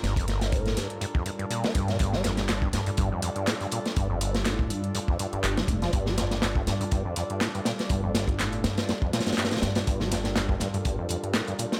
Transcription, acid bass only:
X:1
M:4/4
L:1/16
Q:"Swing 16ths" 1/4=122
K:Gm
V:1 name="Acid bass" clef=bass
G,, F,, G,,,2 A,,2 G,, z G,, F,, G,, G,, B,, B, G,, B,, | G,, G, F,, G,, F,, G,, G,, G,, G,, F,, F,, G,, A,, G,, B,, z | G,, F,, G,,,2 A,,2 G,, z G,, F,, G,, G,,2 G, G,, F, | G,, G, F,, G,, F,, G,, G,, G,, G,, F,, F,, G,, A,, G,, B,, z |
G,, F,, G,,,2 A,,2 G,, z G,, F,, B,, G,, G,, B,, G,, A,, | G,, G, F,, G,, F,, G,, G,, G,, G,, F,, F,, G,, A,, G,, B,, z |]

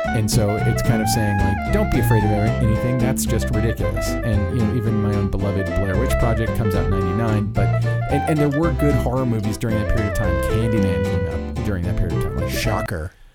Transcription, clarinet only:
X:1
M:4/4
L:1/16
Q:"Swing" 1/4=224
K:Am
V:1 name="Clarinet"
^f2 z4 =f2 ^f2 e2 f2 g2 | ^g6 f2 e2 f2 g2 a2 | g2 f2 e2 c8- c z | [K:C] c2 d2 e2 d2 c2 e4 d2 |
c2 _A6 G6 z2 | c2 d2 e2 d2 c2 e4 d2 | c2 A4 G8 z2 | f2 e2 d2 f2 g2 f2 e2 d2 |
c2 e4 z8 z2 | c2 d2 e2 d2 c4 A2 B2- | B12 z4 | [K:Am] z4 G2 A2 c2 d2 e4 |]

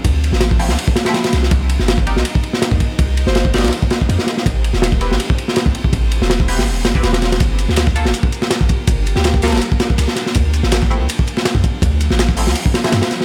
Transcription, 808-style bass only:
X:1
M:4/4
L:1/16
Q:"Swing 16ths" 1/4=163
K:Gm
V:1 name="808-style bass" clef=bass
D,,3 A,,,4 D,, z6 C,,2 | C,,3 G,,,4 C,, z4 z E,, z2 | C,,3 G,,,4 C,, z4 F,, z3 | A,,,3 =E,,,4 A,,, z4 z C,, z2 |
A,,,3 =E,,,4 A,,, E,,,2 G,,,2 E,,,4 | G,,,3 D,,4 G,,, z4 z B,,, z2 | G,,,3 D,,4 G,,, z4 C,, z3 | D,,3 A,,,4 D,, z4 z F,, z2 |
D,,3 A,,,4 D,, z4 G,, z3 |]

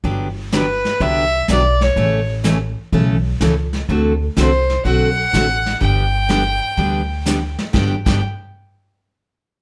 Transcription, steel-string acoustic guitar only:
X:1
M:4/4
L:1/8
Q:"Swing" 1/4=125
K:G
V:1 name="Steel-string acoustic guitar"
[D,F,B,DG] z [D,F,B,DG] z [D,F,B,DG] z [D,F,B,DG] z | [^C,E,A,^CA] z [C,E,A,CA] z [C,E,A,CA] z [C,E,A,CA] z | [D,A,CFA] z [D,A,CFA] z [D,A,CFA] z [D,A,CFA] z | [D,G,B,DG] z [D,G,B,DG] z [D,G,B,DG] z [D,G,B,DG] z |
[G,,D,G,B,DG] [G,,D,G,B,DG] z6 |]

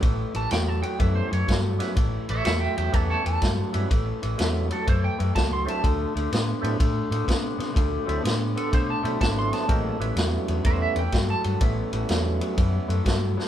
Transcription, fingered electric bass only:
X:1
M:4/4
L:1/8
Q:"Swing" 1/4=124
K:Amix
V:1 name="Fingered electric bass" clef=bass
A,,, A,,, E,,2 F,, F,, G,,2 | A,,, A,,, E,, E,, E,, E,, G,, G,, | A,,, A,,, E,,2 F,, F,, C,,2 | D,, D,, A,, A,, A,, A,, =C, C, |
D,, D,, A,,2 B,, B,, ^G,,,2 | A,,, A,,, E,, E,, E,, E,, G,, G,, | A,,, A,,, E,,2 F,, F,, G,,2 |]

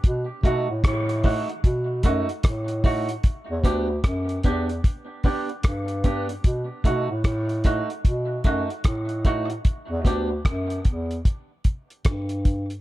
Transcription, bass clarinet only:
X:1
M:4/4
L:1/16
Q:"Swing 16ths" 1/4=75
K:Em
V:1 name="Bass clarinet" clef=bass
B,, z B,, A,, A,,3 z B,,2 F,, z A,,4 | z E,, D,,2 F,,2 E,,2 z4 G,,4 | B,, z B,, A,, A,,3 z B,,2 F,, z A,,4 | z E,, D,,2 F,,2 E,,2 z4 G,,4 |]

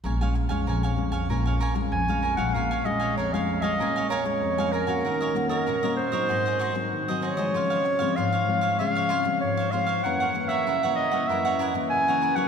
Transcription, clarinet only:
X:1
M:4/4
L:1/16
Q:1/4=96
K:Bbm
V:1 name="Clarinet"
z12 a3 g | f2 e2 d f2 e3 d4 B2- | B3 B3 c6 z2 d2- | d4 f4 f4 d2 f2 |
g3 _f3 e2 f2 z2 a3 g |]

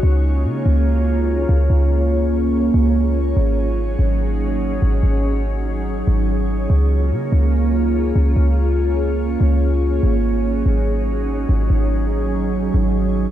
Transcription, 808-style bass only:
X:1
M:4/4
L:1/8
Q:1/4=144
K:Db
V:1 name="808-style bass" clef=bass
D,,2 D, D,,4 D,, | D,,4- D,, D,,3 | A,,,3 A,,,4 A,,, | A,,,4- A,,, A,,,3 |
D,,2 D, D,,4 D,, | D,,4- D,, D,,3 | A,,,3 A,,,4 A,,, | A,,,4- A,,, A,,,3 |]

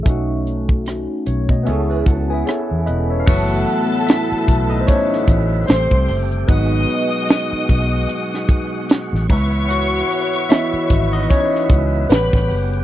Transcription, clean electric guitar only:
X:1
M:4/4
L:1/16
Q:"Swing 16ths" 1/4=75
K:F#dor
V:1 name="Clean electric guitar"
z8 [Ac] [GB] [FA] [EG]4- [EG] | z16 | z16 | z16 |]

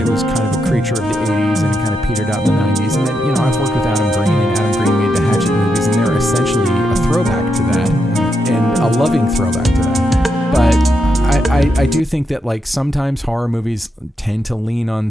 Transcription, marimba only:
X:1
M:4/4
L:1/16
Q:"Swing 16ths" 1/4=100
K:Cphr
V:1 name="Marimba"
z16 | z16 | B, z B, F, D2 B, B, E z F2 B,2 B, z | B, z B, F, D2 B, B, E z F2 B,2 B, z |
B, z B, F, C2 B, B, E z F2 B,2 B, z |]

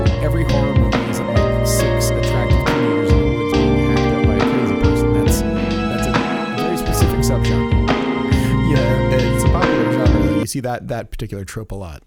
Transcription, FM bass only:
X:1
M:4/4
L:1/16
Q:"Swing 16ths" 1/4=69
K:Cphr
V:1 name="FM bass" clef=bass
B,,,3 A,,, z B,,, B,,,4- B,,, C,, z2 C,, z | C,,3 =A,,, z B,,, B,,,2 _G,,,3 A,,, z3 _A,,, | B,,,3 A,,, z B,,, B,,,4- B,,, C,, z2 C,, z |]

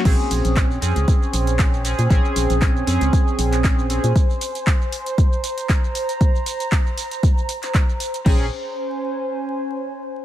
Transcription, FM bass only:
X:1
M:4/4
L:1/16
Q:"Swing 16ths" 1/4=117
K:Bbm
V:1 name="FM bass" clef=bass
B,,, z B,,, B,,,3 F,, D,, z2 B,,,4- B,,, B,, | B,,, z B,,, B,,,3 F,, D,, z2 B,,,4- B,,, B,, | z16 | z16 |
B,,,2 z12 z2 |]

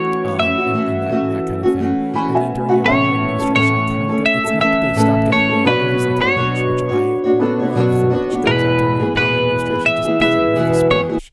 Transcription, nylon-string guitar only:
X:1
M:4/4
L:1/16
Q:"Swing 16ths" 1/4=86
K:A
V:1 name="Nylon-string guitar"
[E,A,CF]2 [E,A,CF] [A,CF] [E,A,CF]2 [E,A,CF]3 [A,CF] [E,A,CF]2 [E,A,CF] [A,CF]2 [A,CF] | [A,,E,A,CA]3 [A,CA] [A,,E,A,CA]3 [A,CA]2 [A,CA] [E,A,CA]2 [A,,E,A,CA]2 [E,A,CA] [A,CA] | [B,,F,B,DFc]3 [B,DFc] [B,,F,B,DFc]3 [B,DFc]2 [B,DFc] [B,DFc] [B,DFc] [B,,F,B,DFc]2 [B,DFc] [B,DFc] | [E,,B,,E,B,EG]3 [E,B,EG] [E,,B,,E,B,EG]3 [E,B,EG]2 [E,B,EG] [E,B,EG]2 [E,,B,,E,B,EG]2 [E,B,EG] [E,B,EG] |]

